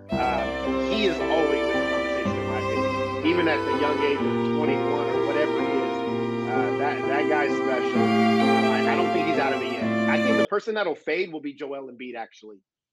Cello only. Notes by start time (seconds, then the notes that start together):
0.12 C4
1.18 A4
1.72 G4
3.23 A4
4.17 G4
4.63 F4
5.11 G4
5.57 F4
6.06 G4
9.79 F4
10.27 E4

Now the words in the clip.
Um, he is always in the conversation, in my opinion, even at the young age of 21 or whatever he is. Uh, that that guy's special. Um, I, I don't think he's out of it yet. I think the person that'll fade will be Joel Embiid, actually.